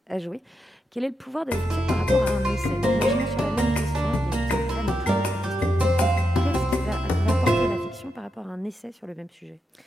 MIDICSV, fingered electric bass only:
0, 0, Header, 1, 2, 480
1, 0, Start_track
1, 0, Key_signature, -1, "major"
1, 0, Tempo, 371978
1, 1959, Time_signature, 4, 2, 24, 8
1, 12402, End_track
2, 0, Start_track
2, 0, Title_t, "Fingered electric bass"
2, 0, Program_c, 0, 33
2, 1953, Note_on_c, 0, 29, 82
2, 2629, Note_off_c, 0, 29, 0
2, 2673, Note_on_c, 0, 36, 86
2, 3350, Note_off_c, 0, 36, 0
2, 3402, Note_on_c, 0, 31, 92
2, 4532, Note_off_c, 0, 31, 0
2, 4601, Note_on_c, 0, 38, 81
2, 5276, Note_off_c, 0, 38, 0
2, 5327, Note_on_c, 0, 36, 92
2, 6452, Note_off_c, 0, 36, 0
2, 6535, Note_on_c, 0, 43, 81
2, 7200, Note_off_c, 0, 43, 0
2, 7244, Note_on_c, 0, 41, 91
2, 8365, Note_off_c, 0, 41, 0
2, 8439, Note_on_c, 0, 36, 89
2, 9106, Note_off_c, 0, 36, 0
2, 9154, Note_on_c, 0, 41, 83
2, 9578, Note_off_c, 0, 41, 0
2, 9626, Note_on_c, 0, 29, 94
2, 9853, Note_off_c, 0, 29, 0
2, 12402, End_track
0, 0, End_of_file